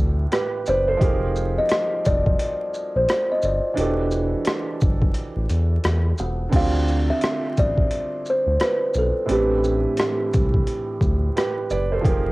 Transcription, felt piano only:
Already playing: A2 E3 C4 D4 G4 B4
0.32 G4 B4
0.68 B4 D5
0.88 A4 C5
0.97 F3 D#4 G4
1.02 G#4 A#4
3.74 E3 D4 F#4
3.79 G4 A4
6.49 D3 C4
6.53 F4 G4 D5
9.26 A2 E3 C4
9.30 D4 G4 B4
11.36 G4 B4
11.71 B4 D5
11.92 A4 C5
12.01 D#3 F3 G4
12.06 G#4 A#4

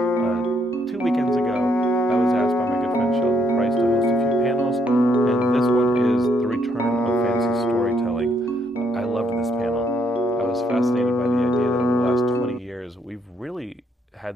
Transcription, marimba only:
0.17 A#3
0.45 F#4
0.73 C#4
1.00 B3
1.28 G#4
1.56 B3
1.83 F#4
2.12 B3
2.39 G#4
2.67 C#4
2.95 A#3
3.22 F#4
3.49 A#3
3.77 F4
4.04 A#3
4.32 F#4
4.59 C#4
4.87 B3
5.14 G#4
5.42 B3
5.69 F#4
5.96 B3
6.24 G#4
6.53 C#4
6.80 A#3
7.08 F#4
7.35 A#3
7.63 F4
7.91 A#3
8.19 F#4
8.48 C#4
8.76 A#3
9.04 A#4
9.32 A#3
9.60 A#4
9.87 C#4
10.16 F#4
10.43 C#4
10.70 B3
10.97 B4
11.25 B3
11.53 G#4
11.80 B3
12.07 F#4
12.35 C#4

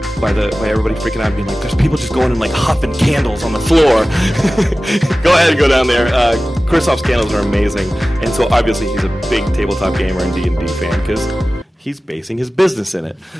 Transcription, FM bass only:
Already playing: A1
0.17 A1
0.52 G1
0.90 G1
1.24 G2
1.48 G1
1.73 C2
2.11 C2
2.45 C2
2.83 D2
3.18 D2
3.42 A1
3.66 A1
4.04 A2
4.39 G1
4.77 G1
5.25 G2
5.36 G2
5.60 C2
5.98 C2
6.32 C2
6.70 D2
7.05 D2
7.29 A1
7.53 A1
7.91 A1
8.26 G1
8.64 G1
8.99 G2
9.23 G1
9.47 C2
9.85 C2
10.19 C2
10.57 D2
10.92 D2
11.16 A1
11.40 A1

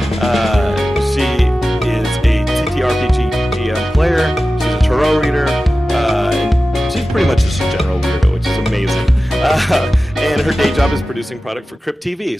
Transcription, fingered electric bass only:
0.11 F1
0.54 F#1
0.96 C#2
1.39 B1
1.61 A#1
1.81 A#1
2.24 B1
2.67 F#1
3.09 C#2
3.33 B1
3.52 F#1
3.95 D#2
4.38 A#1
4.81 G#1
5.23 B1
5.66 C#2
6.08 G#1
6.52 B1
6.94 F1
7.38 F#1
7.80 C#2
8.23 A#1
8.46 G#1
8.66 A#1
9.08 B1
9.51 F#1
9.93 G#1
10.36 F1
10.79 F#1

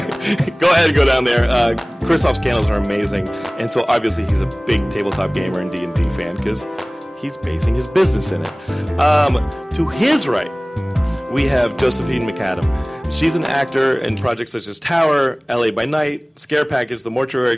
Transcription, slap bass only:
0.77 G2
1.37 A1
1.60 A1
2.01 C2
2.20 G2
2.43 C2
2.62 C2
3.04 C2
4.09 E2
4.29 C3
4.70 C2
4.93 muted slap bass stroke
5.13 G1
5.35 C3
5.96 C2
6.38 C2
7.43 E2
8.04 C3
8.26 G2
8.68 G2
8.87 E2
9.10 G2
9.29 D2
9.71 D2
10.76 G2
10.96 A1
11.37 D2
11.59 muted slap bass stroke
11.79 C2
12.01 A1
12.62 D2
13.04 D2
14.09 G2

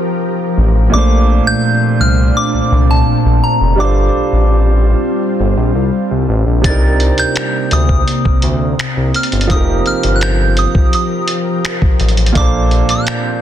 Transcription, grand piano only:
Already playing: F3 C4 D#4 G4 A#4
0.90 A#2 A#3
0.94 A3 D4 C5
3.76 G3 D4
3.80 F4 A4 C5
6.62 C3 C4 D4
6.67 D#4 A#4
9.47 F3 C4
9.51 D#4 G4 A#4
12.32 A#2 A#3
12.36 D4 A4
12.40 C5

